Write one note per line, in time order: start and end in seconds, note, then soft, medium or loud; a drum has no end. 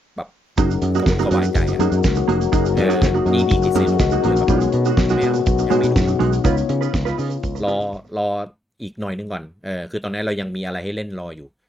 0.57 0.75 F#1 loud
0.57 8.38 D#3 medium
0.57 1.33 F#3 medium
0.57 0.73 A#3 medium
0.57 4.45 A#3 medium
0.57 1.33 C#4 medium
0.57 4.45 C#4 medium
0.57 1.34 D#4 medium
0.57 0.70 D#4 medium
0.57 0.70 F#4 medium
0.57 6.41 F#4 medium
0.57 1.34 G#4 medium
0.57 1.34 A#4 medium
0.57 kick loud
0.57 closed hi-hat medium
0.57 shaker medium
0.71 muted clean electric guitar stroke soft
0.71 closed hi-hat soft
0.71 shaker soft
0.82 0.99 F#2 loud
0.82 muted clean electric guitar stroke soft
0.82 closed hi-hat medium
0.95 1.06 A#3 soft
0.95 1.07 D#4 medium
0.95 1.07 F#4 medium
0.95 closed hi-hat soft
0.95 shaker medium
1.06 1.23 F#1 medium
1.06 muted clean electric guitar stroke soft
1.06 kick loud
1.06 snare loud
1.06 shaker medium
1.19 1.30 A#3 medium
1.19 1.31 D#4 medium
1.19 1.31 F#4 medium
1.19 closed hi-hat soft
1.19 shaker medium
1.31 1.48 F#2 loud
1.31 1.43 A#3 medium
1.31 1.43 D#4 medium
1.31 1.43 F#4 medium
1.31 closed hi-hat medium
1.31 shaker medium
1.42 muted clean electric guitar stroke soft
1.42 closed hi-hat soft
1.42 shaker medium
1.55 1.72 F#1 medium
1.55 kick loud
1.55 closed hi-hat medium
1.55 shaker medium
1.67 muted clean electric guitar stroke soft
1.67 closed hi-hat soft
1.67 shaker medium
1.79 1.88 F#2 medium
1.79 2.36 F#3 medium
1.79 1.95 A#3 medium
1.79 2.36 C#4 medium
1.79 2.37 D#4 medium
1.79 1.92 D#4 medium
1.79 1.91 F#4 loud
1.79 2.37 G#4 medium
1.79 2.37 A#4 medium
1.79 closed hi-hat medium
1.79 shaker medium
1.92 2.00 F#2 medium
1.92 muted clean electric guitar stroke medium
1.92 closed hi-hat soft
1.92 shaker soft
2.04 2.21 C#2 medium
2.04 kick loud
2.04 snare loud
2.04 shaker medium
2.16 muted clean electric guitar stroke medium
2.16 closed hi-hat soft
2.16 shaker medium
2.28 2.45 F1 medium
2.28 2.43 A#3 medium
2.28 2.40 D#4 medium
2.28 2.39 F#4 medium
2.28 closed hi-hat medium
2.40 muted clean electric guitar stroke soft
2.40 closed hi-hat soft
2.40 shaker medium
2.52 2.78 F#1 loud
2.52 3.29 F#3 medium
2.52 2.68 A#3 medium
2.52 3.29 C#4 medium
2.52 2.65 D#4 medium
2.52 3.29 D#4 medium
2.52 2.64 F#4 medium
2.52 3.29 G#4 medium
2.52 3.30 A#4 medium
2.52 kick loud
2.52 closed hi-hat medium
2.52 shaker medium
2.65 muted clean electric guitar stroke soft
2.65 closed hi-hat soft
2.65 shaker medium
2.77 2.94 F#2 loud
2.77 muted clean electric guitar stroke soft
2.77 closed hi-hat medium
2.89 3.01 A#3 soft
2.89 3.01 D#4 soft
2.89 3.01 F#4 medium
2.89 closed hi-hat soft
2.89 shaker medium
3.02 3.19 F#1 medium
3.02 muted clean electric guitar stroke soft
3.02 kick loud
3.02 snare loud
3.02 shaker medium
3.14 3.26 A#3 medium
3.14 3.27 D#4 medium
3.14 3.27 F#4 medium
3.14 closed hi-hat soft
3.14 shaker medium
3.26 3.43 F#2 loud
3.26 3.39 A#3 medium
3.26 3.39 D#4 medium
3.26 3.38 F#4 medium
3.26 closed hi-hat medium
3.26 shaker medium
3.38 muted clean electric guitar stroke medium
3.38 closed hi-hat soft
3.38 shaker medium
3.50 3.68 F#1 loud
3.50 kick loud
3.50 closed hi-hat medium
3.50 shaker medium
3.62 muted clean electric guitar stroke soft
3.62 closed hi-hat soft
3.62 shaker medium
3.74 3.84 F#2 medium
3.74 4.32 F#3 medium
3.74 3.91 A#3 loud
3.74 3.99 C#4 medium
3.74 3.99 D#4 medium
3.74 3.87 D#4 medium
3.74 3.86 F#4 loud
3.74 4.00 G#4 medium
3.74 4.00 A#4 medium
3.74 closed hi-hat medium
3.74 shaker medium
3.87 3.96 F#2 medium
3.87 muted clean electric guitar stroke soft
3.87 closed hi-hat soft
3.87 shaker soft
4.00 4.17 C#2 medium
4.00 4.23 F#4 soft
4.00 4.23 D#5 medium
4.00 muted clean electric guitar stroke soft
4.00 kick loud
4.00 snare loud
4.00 shaker medium
4.11 4.24 A#3 medium
4.11 4.24 D#4 medium
4.11 4.24 F#4 medium
4.11 closed hi-hat soft
4.11 shaker medium
4.23 4.41 A#1 medium
4.23 4.40 A#3 medium
4.23 4.71 C#4 medium
4.23 4.37 D#4 medium
4.23 4.36 F#4 loud
4.23 4.70 A#4 medium
4.23 closed hi-hat medium
4.36 muted clean electric guitar stroke soft
4.36 closed hi-hat medium
4.36 shaker medium
4.47 4.65 B1 loud
4.47 5.24 B2 medium
4.47 6.43 G#3 medium
4.47 4.69 G#3 medium
4.47 5.24 B3 medium
4.47 6.43 B3 medium
4.47 5.24 D#4 medium
4.47 4.61 D#4 medium
4.47 4.61 F#4 medium
4.47 5.24 G#4 medium
4.47 5.24 C#5 medium
4.47 kick loud
4.47 closed hi-hat medium
4.47 shaker medium
4.61 muted clean electric guitar stroke medium
4.61 closed hi-hat soft
4.61 shaker medium
4.72 4.90 B2 loud
4.72 muted clean electric guitar stroke soft
4.72 closed hi-hat medium
4.85 4.97 G#3 soft
4.85 4.98 D#4 soft
4.85 4.97 F#4 medium
4.85 closed hi-hat soft
4.85 shaker medium
4.97 5.14 B1 medium
4.97 muted clean electric guitar stroke soft
4.97 kick loud
4.97 snare loud
4.97 shaker medium
5.09 5.21 G#3 medium
5.09 5.22 D#4 medium
5.09 5.22 F#4 medium
5.09 snare soft
5.09 closed hi-hat soft
5.09 shaker medium
5.21 5.39 B2 medium
5.21 5.34 G#3 medium
5.21 5.34 D#4 medium
5.21 5.33 F#4 medium
5.21 closed hi-hat medium
5.21 shaker medium
5.33 muted clean electric guitar stroke soft
5.33 closed hi-hat soft
5.33 shaker medium
5.46 5.64 B1 loud
5.46 kick loud
5.46 closed hi-hat medium
5.46 shaker medium
5.58 muted clean electric guitar stroke soft
5.58 closed hi-hat soft
5.58 shaker medium
5.69 6.27 B2 medium
5.69 5.80 B2 medium
5.69 5.86 G#3 medium
5.69 6.28 B3 medium
5.69 6.28 D#4 medium
5.69 5.83 D#4 medium
5.69 5.82 F#4 medium
5.69 6.28 G#4 medium
5.69 6.28 C#5 medium
5.69 closed hi-hat medium
5.69 shaker soft
5.83 5.92 B2 medium
5.83 muted clean electric guitar stroke soft
5.83 closed hi-hat soft
5.83 shaker medium
5.96 6.13 F#2 loud
5.96 kick loud
5.96 snare loud
5.96 shaker medium
6.08 muted clean electric guitar stroke soft
6.08 closed hi-hat soft
6.08 shaker medium
6.19 6.37 B1 loud
6.19 6.35 G#3 medium
6.19 6.31 D#4 medium
6.19 6.31 F#4 medium
6.19 closed hi-hat medium
6.32 muted clean electric guitar stroke soft
6.32 closed hi-hat medium
6.32 shaker medium
6.43 6.62 C#2 loud
6.43 7.20 C#3 medium
6.43 7.21 B3 medium
6.43 8.40 B3 medium
6.43 8.40 C#4 medium
6.43 6.60 D#4 medium
6.43 7.21 D#4 medium
6.43 6.51 E4 medium
6.43 8.40 F4 medium
6.43 6.56 F4 medium
6.43 6.56 B4 medium
6.43 7.22 C#5 loud
6.43 kick loud
6.43 closed hi-hat medium
6.43 shaker medium
6.51 7.24 F4 medium
6.57 muted clean electric guitar stroke soft
6.57 closed hi-hat soft
6.57 shaker medium
6.69 6.86 C#3 loud
6.69 muted clean electric guitar stroke soft
6.69 closed hi-hat medium
6.81 6.93 D#4 soft
6.81 6.93 F4 soft
6.81 6.93 B4 medium
6.81 closed hi-hat soft
6.81 shaker medium
6.94 7.11 C#2 medium
6.94 muted clean electric guitar stroke soft
6.94 kick loud
6.94 snare loud
6.94 shaker medium
7.05 7.17 D#4 medium
7.05 7.17 F4 medium
7.05 7.18 B4 medium
7.05 snare soft
7.05 closed hi-hat soft
7.05 shaker medium
7.18 7.36 C#3 medium
7.18 7.30 D#4 medium
7.18 7.30 F4 medium
7.18 7.29 B4 medium
7.18 open hi-hat medium
7.18 shaker medium
7.30 muted clean electric guitar stroke soft
7.30 closed hi-hat soft
7.30 shaker medium
7.43 7.61 C#2 loud
7.43 kick loud
7.43 closed hi-hat medium
7.43 shaker medium
7.55 muted clean electric guitar stroke soft
7.55 closed hi-hat soft
7.55 shaker medium
7.67 8.25 C#3 medium
7.67 7.76 C#3 medium
7.67 8.25 B3 medium
7.67 7.83 D#4 medium
7.67 8.26 D#4 medium
7.67 7.74 E4 medium
7.67 7.80 F4 medium
7.67 7.79 B4 medium
7.67 8.26 C#5 medium
7.67 closed hi-hat medium
7.67 shaker medium
7.74 8.28 F4 medium
7.80 7.89 C#3 medium
7.80 muted clean electric guitar stroke soft
7.80 closed hi-hat soft
7.80 shaker medium
7.93 8.10 G#2 medium
7.93 kick loud
7.93 snare medium
7.93 shaker medium
8.04 muted clean electric guitar stroke medium
8.04 snare medium
8.04 shaker medium
8.17 8.34 B1 medium
8.17 8.32 D#4 medium
8.17 8.29 F4 medium
8.17 8.28 B4 medium
8.17 snare medium
8.29 muted clean electric guitar stroke soft
8.29 snare medium
8.29 shaker soft